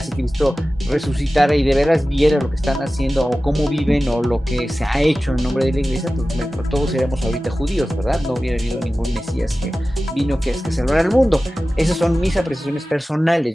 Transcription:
Already playing: synth drone E3
0.00 synth arpeggio sound E4, closed hi-hat
0.12 synth arpeggio sound E3, kick, closed hi-hat
0.23 sub bass E1
0.35 sub bass E1, open hi-hat
0.46 synth arpeggio sound F#3, closed hi-hat
0.57 synth arpeggio sound E3, kick, closed hi-hat
0.69 sub bass E1
0.80 sub bass E1, synth arpeggio sound G3, open hi-hat
0.92 synth arpeggio sound E4, closed hi-hat
1.03 synth arpeggio sound E3, kick, closed hi-hat
1.15 sub bass E1
1.26 sub bass E1, open hi-hat
1.38 synth arpeggio sound F#3, closed hi-hat
1.49 synth arpeggio sound E3, kick, closed hi-hat
1.60 sub bass E1
1.72 sub bass E1, synth arpeggio sound G3, open hi-hat
1.83 synth arpeggio sound E4, closed hi-hat
1.95 synth arpeggio sound E3, kick, closed hi-hat
2.06 sub bass E1
2.18 sub bass E1, open hi-hat
2.29 synth arpeggio sound F#3, closed hi-hat
2.41 synth arpeggio sound E3, kick, closed hi-hat
2.52 sub bass E1
2.64 sub bass E1, synth arpeggio sound G3, open hi-hat
2.75 synth arpeggio sound E4, closed hi-hat
2.86 synth arpeggio sound E3, kick, closed hi-hat
2.98 sub bass E1
3.09 sub bass E1, open hi-hat
3.21 synth arpeggio sound F#3, closed hi-hat
3.32 synth arpeggio sound E3, kick, closed hi-hat
3.44 sub bass E1
3.55 sub bass E1, synth arpeggio sound G3, open hi-hat
3.67 synth arpeggio sound E4, closed hi-hat
3.78 synth arpeggio sound E3, kick, closed hi-hat
3.90 sub bass E1
4.01 sub bass E1, open hi-hat
4.12 synth arpeggio sound F#3, closed hi-hat
4.24 synth arpeggio sound E3, kick, closed hi-hat
4.35 sub bass E1
4.47 sub bass E1, synth arpeggio sound G3, open hi-hat
4.58 synth arpeggio sound E4, closed hi-hat
4.70 synth arpeggio sound E3, kick, closed hi-hat
4.81 sub bass E1
4.92 sub bass E1, open hi-hat
5.04 synth arpeggio sound E4, closed hi-hat
5.15 synth arpeggio sound G3, kick, closed hi-hat
5.27 sub bass E1, synth arpeggio sound E3
5.38 sub bass E1, synth arpeggio sound G3, open hi-hat
5.50 synth arpeggio sound G3, closed hi-hat
5.61 synth arpeggio sound E3, kick, closed hi-hat, shaker
5.73 sub bass E1, shaker
5.84 sub bass E1, open hi-hat, shaker
5.96 synth arpeggio sound F#3, closed hi-hat, shaker
6.07 synth arpeggio sound E3, kick, closed hi-hat, mid tom, shaker
6.18 sub bass E1, shaker
6.30 sub bass E1, synth arpeggio sound G3, open hi-hat, shaker
6.41 synth arpeggio sound E4, closed hi-hat, shaker
6.53 synth arpeggio sound E3, kick, closed hi-hat, shaker
6.64 sub bass E1, shaker
6.76 sub bass E1, mid tom, open hi-hat, shaker
6.87 synth arpeggio sound F#3, closed hi-hat, shaker
6.99 synth arpeggio sound E3, kick, closed hi-hat, shaker
7.10 sub bass E1, shaker
7.21 sub bass E1, synth arpeggio sound G3, open hi-hat, shaker
7.33 synth arpeggio sound E4, closed hi-hat, shaker
7.44 synth arpeggio sound E3, kick, closed hi-hat, mid tom, shaker
7.56 sub bass E1, shaker
7.67 sub bass E1, open hi-hat, shaker
7.79 synth arpeggio sound F#3, closed hi-hat, shaker
7.90 synth arpeggio sound E3, kick, closed hi-hat, shaker
8.02 sub bass E1, shaker
8.13 sub bass E1, synth arpeggio sound G3, mid tom, open hi-hat, shaker
8.25 synth arpeggio sound E4, closed hi-hat, shaker
8.36 synth arpeggio sound E3, kick, closed hi-hat, shaker
8.47 sub bass E1, shaker
8.59 sub bass E1, open hi-hat, shaker
8.70 synth arpeggio sound F#3, closed hi-hat, shaker
8.82 synth arpeggio sound E3, kick, closed hi-hat, mid tom, shaker
8.93 sub bass E1, shaker
9.05 sub bass E1, synth arpeggio sound G3, open hi-hat, shaker
9.16 synth arpeggio sound E4, closed hi-hat, shaker
9.28 synth arpeggio sound E3, kick, closed hi-hat, riser, shaker
9.39 sub bass E1, shaker
9.51 sub bass E1, mid tom, open hi-hat, shaker
9.62 synth arpeggio sound F#3, closed hi-hat, shaker
9.73 synth arpeggio sound E3, kick, closed hi-hat, shaker
9.85 sub bass E1, shaker
9.96 sub bass E1, synth arpeggio sound G3, open hi-hat, shaker
10.08 synth arpeggio sound E4, closed hi-hat, shaker
10.19 synth arpeggio sound E3, kick, closed hi-hat, mid tom, shaker
10.31 sub bass E1, shaker
10.42 sub bass E1, open hi-hat, shaker
10.54 synth arpeggio sound F#3, closed hi-hat, shaker
10.65 synth arpeggio sound E3, kick, closed hi-hat, shaker
10.77 sub bass E1, shaker
10.88 sub bass E1, synth arpeggio sound G3, mid tom, open hi-hat, shaker
10.99 synth arpeggio sound E4, closed hi-hat, shaker
11.11 synth arpeggio sound E3, kick, closed hi-hat, shaker
11.22 sub bass E1, shaker
11.34 sub bass E1, open hi-hat, shaker
11.45 synth arpeggio sound F#3, closed hi-hat, shaker
11.57 synth arpeggio sound E3, kick, closed hi-hat, mid tom, shaker
11.68 sub bass E1, shaker
11.80 sub bass E1, synth arpeggio sound G3, open hi-hat, shaker
11.91 synth arpeggio sound E4, closed hi-hat, shaker
12.03 synth arpeggio sound E3, kick, closed hi-hat, shaker
12.14 sub bass E1, shaker
12.25 sub bass E1, mid tom, open hi-hat, shaker
12.37 synth arpeggio sound E3, closed hi-hat, shaker

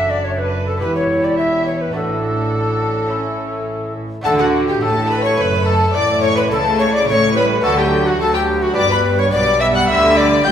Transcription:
Already playing: double bass section F#1, lute F#2 D4 A4, cello section F#2, viola section D4, violin section A4 E5, recorder E5
0.10 recorder D5, violin section D5
0.24 violin section C#5, recorder C#5
0.38 violin section B4, recorder B4
0.67 recorder A4, violin section A4
0.78 double bass section E1, cello section E2, lute B3 E4 G4, viola section E4, violin section G4 B4, recorder B4
0.82 lute E2
0.94 violin section C#5, recorder C#5
1.22 violin section D5, recorder D5
1.36 violin section E5, recorder E5
1.66 violin section C#5, recorder C#5
1.80 violin section B4, recorder B4
1.92 double bass section A1, lute A2 A3 D4 F#4, cello section A2, viola section D4, violin section F#4 A4, recorder A4
3.06 lute A3 C#4 E4, viola section C#4, violin section E4
4.21 double bass section D2, lute D3 A3 D4 F#4, cello section D3, viola section A3, violin section A4 A5
4.25 recorder A4
4.39 violin section F#4 F#5, recorder F#4
4.67 violin section G4 G5, recorder G4
4.81 double bass section A1, lute A2, cello section A2, viola section A3, recorder A4, violin section A4 A5
5.09 violin section B4 B5, recorder B4
5.23 violin section C#5 C#6, recorder C#5
5.37 double bass section F#1, lute F#2, cello section F#2, violin section B4 B5, recorder C#5
5.42 recorder B4
5.65 violin section A4 A5, recorder A4
5.93 double bass section A1, lute A2, cello section A2, viola section A3, violin section D5 D6, recorder D5
6.21 violin section C#5 C#6, recorder C#5
6.35 violin section B4 B5, recorder B4
6.48 double bass section C#2, lute C#3 A3 E4, violin section A4, recorder A4
6.52 cello section C#3, viola section A3, violin section A5
6.78 violin section C#5 C#6, recorder C#5
6.92 violin section D5 D6, recorder D5
7.05 double bass section A1, cello section A2, lute A2, viola section A3, violin section C#5 C#6, recorder C#5
7.34 viola section G3, violin section B4 B5, recorder B4
7.61 double bass section D2, cello section D3, lute D3 A3 D4 F#4, viola section F#3, violin section A4 A5, recorder A4
7.78 violin section G4 G5, recorder G4
8.06 violin section F#4 F#5, recorder F#4
8.20 double bass section D2, cello section D2, lute D2, viola section F#3, violin section A4 A5, recorder A4
8.33 violin section G4 G5, recorder G4
8.62 violin section F#4 F#5, recorder F#4
8.74 double bass section G1, cello section G2, viola section G3, lute D4 B4, violin section D5 D6, recorder D5
8.78 lute G2
8.89 violin section B4 B5, recorder B4
9.18 violin section C#5 C#6, recorder C#5
9.32 double bass section B1, lute B2, cello section B2, viola section G3, violin section D5 D6, recorder D5
9.60 violin section E5 E6, recorder E5
9.74 violin section F#5 F#6, recorder F#5
9.88 double bass section D2, cello section D3, lute D3, recorder E5, violin section E5 E6
10.16 recorder D5, violin section D5 D6
10.44 double bass section A1, lute A2, cello section A2, viola section G3, recorder G5, violin section G5 G6

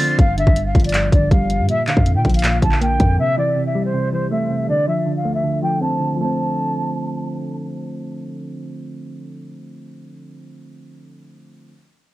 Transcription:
Already playing: pipe organ D3 A3 F4 C5, synth keys F3 A3 C4, flute A6
0.00 synth keys D3
0.19 808-style bass G1, synth keys G2, flute F5, kick, closed hi-hat
0.38 synth keys D3, flute E5, closed hi-hat
0.47 808-style bass G1, kick
0.56 synth keys G2, closed hi-hat
0.66 flute F5
0.75 808-style bass G1, synth keys F3, kick, closed hi-hat
0.80 closed hi-hat
0.84 flute D5, closed hi-hat
0.89 closed hi-hat
0.94 synth keys G2, clap, closed hi-hat
1.12 808-style bass G1, synth keys D3, flute D5, kick, closed hi-hat
1.31 808-style bass G1, synth keys G3, flute F5, kick, closed hi-hat
1.50 synth keys G2, closed hi-hat
1.59 808-style bass G2
1.69 synth keys A#2, flute E5, closed hi-hat
1.87 synth keys D3, flute F5, clap, closed hi-hat
1.97 808-style bass F2, kick
2.06 synth keys A#2, closed hi-hat
2.16 808-style bass A#2, flute G5
2.25 808-style bass A#1, synth keys F3, kick, closed hi-hat
2.30 closed hi-hat
2.34 flute F5, closed hi-hat
2.39 closed hi-hat
2.44 synth keys A#2, clap, closed hi-hat
2.62 808-style bass A#1, synth keys D3, flute A5, kick, closed hi-hat
2.72 clap
2.81 synth keys A#3, flute G5, closed hi-hat
3.00 808-style bass F2, synth keys A#2, kick, closed hi-hat
3.19 synth keys C3, flute E5
3.37 synth keys E3, flute D5
3.56 synth keys C3
3.66 flute E5
3.75 synth keys G3
3.84 flute C5
3.94 synth keys C3
4.12 synth keys E3, flute C5
4.31 synth keys A3, flute E5
4.50 synth keys C3
4.69 synth keys D3, flute D5
4.88 synth keys F3, flute E5
5.06 synth keys D3
5.16 flute F5
5.25 synth keys A3
5.34 flute E5
5.44 synth keys D3
5.62 synth keys F3, flute G5
5.81 synth keys C4, flute A5
6.00 synth keys D3
6.13 synth keys D3 F3
6.19 synth keys A3, flute A5
6.25 synth keys C4

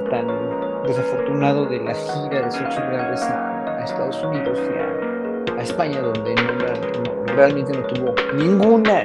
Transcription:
Already playing: clean electric guitar F3 G#3 C#4, ambient pad G#3 C#4 A#5
0.06 clean electric guitar A#2, kalimba A#4
0.28 clean electric guitar F3, kalimba C#5
0.51 clean electric guitar G#3
0.62 kalimba C#5
0.85 kalimba B4
0.96 clean electric guitar C#4
1.19 clean electric guitar A#3, kalimba A#4
1.41 clean electric guitar G#3
1.64 kalimba G#4
1.86 clean electric guitar D#3, ambient pad F#3 D#4 C#5, kalimba D#5
2.09 clean electric guitar F#3, kalimba F#5
2.31 clean electric guitar A#3
2.43 kalimba F#5
2.54 clean electric guitar C#4
2.65 kalimba F5
2.77 clean electric guitar D#4, kalimba D#5
2.99 clean electric guitar C#4, kalimba F#5
3.22 clean electric guitar A#3, kalimba F5
3.67 clean electric guitar D#3, ambient pad D#5, kalimba D#5
3.89 clean electric guitar F#3, kalimba C#5
4.12 clean electric guitar A#2
4.23 kalimba C#5
4.35 clean electric guitar C#4
4.46 kalimba B4
4.57 clean electric guitar D#4
4.80 clean electric guitar C#4, kalimba A#4
5.02 clean electric guitar A#3
5.25 kalimba G#4
5.47 808-style bass A#1, analog polysynth C#2 A#2 F3, clean electric guitar A#2, ambient pad G#3 C#4 A#5, kalimba A#4, kick, closed hi-hat
5.70 808-style bass F2, clean electric guitar F3, kalimba C#5, kick, closed hi-hat
5.92 clean electric guitar G#3, closed hi-hat
6.04 kalimba C#5
6.15 808-style bass A#1, kick, closed hi-hat
6.26 kalimba B4
6.37 clean electric guitar C#4, kalimba A#4, snare, clap, closed hi-hat
6.49 cross-stick
6.60 808-style bass A#1, clean electric guitar F3, kalimba C#5, kick, cross-stick, closed hi-hat
6.68 closed hi-hat
6.75 closed hi-hat
6.83 808-style bass A#1, clean electric guitar G#3, kalimba B4, closed hi-hat
6.94 closed hi-hat
7.05 808-style bass A#1, kick
7.28 analog polysynth C#2 A#2 F3, clean electric guitar A#2, ambient pad G#4, kalimba A#4, closed hi-hat
7.50 808-style bass A#1, clean electric guitar F3, kalimba C#5, kick, closed hi-hat
7.73 clean electric guitar G#3, closed hi-hat
7.84 kalimba C#5
7.95 808-style bass A#1, kick, closed hi-hat
8.07 kalimba B4
8.18 clean electric guitar C#4, snare, clap, closed hi-hat
8.29 cross-stick
8.40 808-style bass A#1, clean electric guitar A#3, kalimba A#4, kick, cross-stick
8.63 808-style bass A#1, clean electric guitar G#3, kick, closed hi-hat
8.85 808-style bass A#1, kalimba G#4, kick, snare, clap, closed hi-hat

